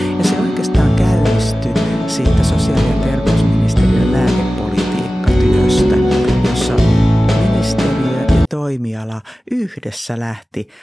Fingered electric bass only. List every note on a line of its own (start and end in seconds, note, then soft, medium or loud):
0.00 0.34 F#2 medium
0.75 1.85 A1 medium
2.26 2.63 E1 medium
2.76 3.19 G#1 medium
3.27 3.70 A1 medium
3.77 4.87 B1 medium
5.28 5.64 F#1 medium
5.78 6.21 C#2 medium
6.29 6.71 B1 medium
6.78 7.88 A1 medium
8.29 8.45 E2 medium